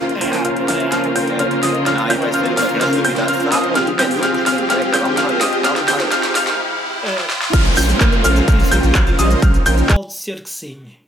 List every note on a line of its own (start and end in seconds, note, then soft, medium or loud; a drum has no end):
0.00 3.72 C#3 medium
0.00 3.72 A#3 medium
0.00 7.49 C4 medium
0.00 0.11 C#4 medium
0.00 0.11 F4 medium
0.00 3.72 F4 medium
0.00 0.11 A#4 medium
0.00 0.11 C5 medium
0.00 0.11 F5 medium
0.00 0.11 F6 medium
0.00 riser medium
0.09 closed hi-hat soft
0.21 0.42 C#4 medium
0.21 0.42 F4 medium
0.21 0.42 A#4 medium
0.21 0.42 C5 medium
0.21 0.42 G5 loud
0.21 0.42 G6 loud
0.21 open hi-hat loud
0.33 snare soft
0.33 open hi-hat medium
0.45 0.65 C#4 medium
0.45 0.65 F4 medium
0.45 0.65 A#4 medium
0.45 0.65 C5 medium
0.45 0.65 F5 medium
0.45 0.66 F6 medium
0.45 closed hi-hat medium
0.56 closed hi-hat soft
0.68 0.89 C#4 medium
0.68 0.89 F4 medium
0.68 0.89 A#4 medium
0.68 0.89 C5 medium
0.68 0.89 F5 medium
0.68 0.89 F6 medium
0.68 snare medium
0.68 open hi-hat loud
0.80 closed hi-hat soft
0.92 1.13 C#4 medium
0.92 1.13 F4 medium
0.92 1.13 A#4 medium
0.92 1.13 C5 medium
0.92 1.13 F5 medium
0.92 1.13 F6 medium
0.92 snare medium
0.92 closed hi-hat loud
1.04 closed hi-hat soft
1.15 1.36 C#4 medium
1.15 1.36 F4 medium
1.15 1.36 A#4 medium
1.15 1.36 C5 medium
1.15 1.36 G5 medium
1.15 1.36 G6 medium
1.15 open hi-hat loud
1.27 closed hi-hat soft
1.39 1.60 C#4 medium
1.39 1.60 F4 medium
1.39 1.60 A#4 medium
1.39 1.60 C5 medium
1.39 1.60 F5 medium
1.39 1.60 F6 medium
1.39 closed hi-hat medium
1.51 closed hi-hat soft
1.63 1.83 C#4 medium
1.63 1.83 F4 medium
1.63 1.83 A#4 medium
1.63 1.83 C5 medium
1.63 1.84 D#5 medium
1.63 1.84 D#6 medium
1.63 snare medium
1.63 open hi-hat loud
1.75 closed hi-hat soft
1.86 2.00 C#4 medium
1.86 2.00 F4 medium
1.86 2.00 A#4 medium
1.86 2.00 C5 medium
1.86 2.00 F5 loud
1.86 2.00 F6 medium
1.86 snare medium
1.86 closed hi-hat medium
1.98 closed hi-hat soft
2.10 2.31 C#4 medium
2.10 2.31 F4 medium
2.10 2.31 A#4 medium
2.10 2.31 C5 medium
2.10 2.31 G5 loud
2.10 2.31 G6 loud
2.10 open hi-hat loud
2.22 closed hi-hat soft
2.34 2.54 C#4 medium
2.34 2.54 F4 medium
2.34 2.54 A#4 medium
2.34 2.54 C5 medium
2.34 2.54 F5 medium
2.34 2.54 F6 medium
2.34 closed hi-hat medium
2.46 closed hi-hat soft
2.57 2.78 C#4 medium
2.57 2.78 F4 medium
2.57 2.78 A#4 medium
2.57 2.78 C5 medium
2.57 2.78 F5 loud
2.57 2.78 F6 medium
2.57 snare medium
2.57 open hi-hat loud
2.69 closed hi-hat soft
2.81 3.02 C#4 medium
2.81 3.02 F4 medium
2.81 3.02 A#4 medium
2.81 3.02 C5 medium
2.81 3.02 F5 medium
2.81 3.02 F6 medium
2.81 snare medium
2.81 closed hi-hat medium
2.93 open hi-hat medium
3.04 3.25 C#4 medium
3.04 3.25 F4 medium
3.04 3.25 A#4 medium
3.04 3.25 C5 medium
3.04 3.25 G5 loud
3.04 3.25 G6 medium
3.04 open hi-hat loud
3.16 snare medium
3.16 closed hi-hat soft
3.28 3.49 C#4 medium
3.28 3.49 F4 medium
3.28 3.49 A#4 medium
3.28 3.49 C5 medium
3.28 3.49 F5 medium
3.28 3.49 F6 medium
3.28 closed hi-hat medium
3.40 closed hi-hat soft
3.52 3.73 C#4 medium
3.52 3.73 F4 medium
3.52 3.73 A#4 medium
3.52 3.73 C5 medium
3.52 3.73 D#5 medium
3.52 3.73 D#6 medium
3.52 snare medium
3.52 open hi-hat loud
3.64 closed hi-hat soft
3.75 7.50 F3 medium
3.75 7.50 G#3 medium
3.75 3.89 C4 medium
3.75 3.89 F4 medium
3.75 3.89 G4 medium
3.75 7.50 G4 medium
3.75 3.89 G#4 medium
3.75 3.89 F5 loud
3.75 3.89 F6 medium
3.75 snare medium
3.75 closed hi-hat medium
3.87 closed hi-hat soft
3.99 4.20 C4 medium
3.99 4.20 F4 medium
3.99 4.20 G4 medium
3.99 4.20 G#4 medium
3.99 4.20 G5 loud
3.99 4.20 G6 loud
3.99 snare medium
3.99 open hi-hat loud
4.11 open hi-hat medium
4.23 4.43 C4 medium
4.23 4.43 F4 medium
4.23 4.43 G4 medium
4.23 4.43 G#4 medium
4.23 4.43 F5 medium
4.23 4.43 F6 medium
4.23 snare medium
4.23 closed hi-hat medium
4.34 closed hi-hat soft
4.46 4.67 C4 medium
4.46 4.67 F4 medium
4.46 4.67 G4 medium
4.46 4.67 G#4 medium
4.46 4.67 F5 loud
4.46 4.67 F6 loud
4.46 snare medium
4.46 open hi-hat loud
4.58 closed hi-hat soft
4.70 4.91 C4 medium
4.70 4.91 F4 medium
4.70 4.91 G4 medium
4.70 4.91 G#4 medium
4.70 4.91 F5 medium
4.70 4.91 F6 medium
4.70 snare medium
4.70 closed hi-hat medium
4.82 closed hi-hat soft
4.93 5.14 C4 medium
4.93 5.14 F4 medium
4.93 5.14 G4 medium
4.93 5.14 G#4 medium
4.93 5.14 G5 medium
4.93 5.14 G6 medium
4.93 snare medium
4.93 open hi-hat loud
5.05 closed hi-hat soft
5.17 5.38 C4 medium
5.17 5.38 F4 medium
5.17 5.38 G4 medium
5.17 5.38 G#4 medium
5.17 5.38 F5 medium
5.17 5.38 F6 medium
5.17 snare medium
5.17 closed hi-hat medium
5.29 closed hi-hat soft
5.41 5.61 C4 medium
5.41 5.61 F4 medium
5.41 5.61 G4 medium
5.41 5.61 G#4 medium
5.41 5.61 D#5 medium
5.41 5.62 D#6 medium
5.41 snare medium
5.41 open hi-hat loud
5.53 closed hi-hat soft
5.64 5.78 C4 medium
5.64 5.78 F4 medium
5.64 5.78 G4 medium
5.64 5.78 G#4 medium
5.64 5.78 F5 loud
5.64 5.78 F6 loud
5.64 snare medium
5.64 closed hi-hat medium
5.76 snare medium
5.76 closed hi-hat soft
5.88 6.09 C4 medium
5.88 6.09 F4 medium
5.88 6.09 G4 medium
5.88 6.09 G#4 medium
5.88 6.09 G5 loud
5.88 6.09 G6 loud
5.88 snare loud
5.88 open hi-hat loud
6.00 snare medium
6.00 closed hi-hat soft
6.11 6.32 C4 medium
6.11 6.32 F4 medium
6.11 6.32 G4 medium
6.11 6.32 G#4 medium
6.11 6.32 F5 medium
6.11 6.32 F6 medium
6.11 snare medium
6.11 closed hi-hat medium
6.23 snare medium
6.23 closed hi-hat soft
6.35 6.56 C4 medium
6.35 6.56 F4 medium
6.35 6.56 G4 medium
6.35 6.56 G#4 medium
6.35 6.56 F5 loud
6.35 6.56 F6 loud
6.35 snare loud
6.35 open hi-hat loud
6.47 snare medium
6.47 closed hi-hat soft
7.06 snare medium
7.18 snare medium
7.30 snare medium
7.42 snare medium
7.53 7.70 A#1 loud
7.53 9.96 C#3 medium
7.53 9.96 A#3 medium
7.53 9.96 C4 medium
7.53 7.66 C#4 medium
7.53 7.66 F4 medium
7.53 9.40 F4 medium
7.53 7.66 A#4 medium
7.53 7.66 C5 medium
7.53 7.66 F5 loud
7.53 7.67 F6 loud
7.53 kick loud
7.53 closed hi-hat loud
7.53 crash loud
7.53 downlifter medium
7.53 shaker soft
7.65 closed hi-hat soft
7.65 shaker soft
7.77 7.93 A#1 medium
7.77 7.98 C#4 medium
7.77 7.98 F4 medium
7.77 7.98 A#4 medium
7.77 7.98 C5 medium
7.77 7.98 G5 loud
7.77 7.98 G6 loud
7.77 open hi-hat loud
7.77 shaker medium
7.89 open hi-hat medium
7.89 shaker soft
8.00 8.09 A#1 medium
8.00 8.21 C#4 medium
8.00 8.21 F4 medium
8.00 8.21 A#4 medium
8.00 8.21 C5 medium
8.00 8.21 F5 medium
8.00 8.21 F6 medium
8.00 kick loud
8.00 clap loud
8.00 closed hi-hat medium
8.00 shaker soft
8.12 closed hi-hat soft
8.12 shaker soft
8.24 8.41 A#1 medium
8.24 8.45 C#4 medium
8.24 8.45 F4 medium
8.24 8.45 A#4 medium
8.24 8.45 C5 medium
8.24 8.45 F5 loud
8.24 8.45 F6 loud
8.24 open hi-hat loud
8.24 shaker medium
8.36 closed hi-hat soft
8.36 shaker soft
8.48 8.64 A#1 loud
8.48 8.69 C#4 medium
8.48 8.69 F4 medium
8.48 8.69 A#4 medium
8.48 8.69 C5 medium
8.48 8.69 F5 medium
8.48 8.69 F6 medium
8.48 kick loud
8.48 closed hi-hat loud
8.48 shaker soft
8.60 closed hi-hat soft
8.60 shaker soft
8.71 8.80 A#1 medium
8.71 8.92 C#4 medium
8.71 8.92 F4 medium
8.71 8.92 A#4 medium
8.71 8.92 C5 medium
8.71 8.92 G5 medium
8.71 8.92 G6 loud
8.71 open hi-hat loud
8.71 shaker medium
8.83 8.91 A#1 medium
8.83 closed hi-hat soft
8.83 shaker soft
8.95 9.11 A#1 medium
8.95 9.16 C#4 medium
8.95 9.16 F4 medium
8.95 9.16 A#4 medium
8.95 9.16 C5 medium
8.95 9.16 F5 medium
8.95 9.16 F6 medium
8.95 kick loud
8.95 clap loud
8.95 closed hi-hat loud
8.95 shaker soft
9.07 closed hi-hat soft
9.07 shaker soft
9.19 9.35 A#1 medium
9.19 9.39 C#4 medium
9.19 9.40 F4 medium
9.19 9.39 A#4 medium
9.19 9.40 C5 medium
9.19 9.39 D#5 medium
9.19 9.40 D#6 medium
9.19 open hi-hat loud
9.19 shaker medium
9.30 closed hi-hat soft
9.30 shaker soft
9.42 9.59 A#1 loud
9.42 9.56 C#4 medium
9.42 9.96 D#4 medium
9.42 9.56 F4 medium
9.42 9.56 A#4 medium
9.42 9.56 C5 medium
9.42 9.56 F5 loud
9.42 9.56 F6 medium
9.42 kick loud
9.42 closed hi-hat loud
9.42 shaker soft
9.54 closed hi-hat soft
9.54 shaker soft
9.66 9.82 A#1 medium
9.66 9.87 C#4 loud
9.66 9.87 F4 medium
9.66 9.87 A#4 medium
9.66 9.87 C5 medium
9.66 9.87 G5 loud
9.66 9.87 G6 loud
9.66 open hi-hat loud
9.66 shaker medium
9.78 closed hi-hat soft
9.78 shaker soft
9.89 9.96 A#1 loud
9.89 9.96 C#4 medium
9.89 9.96 F4 medium
9.89 9.96 A#4 medium
9.89 9.96 C5 medium
9.89 9.96 F5 medium
9.89 9.96 F6 medium
9.89 kick loud
9.89 clap loud
9.89 closed hi-hat medium
9.89 shaker soft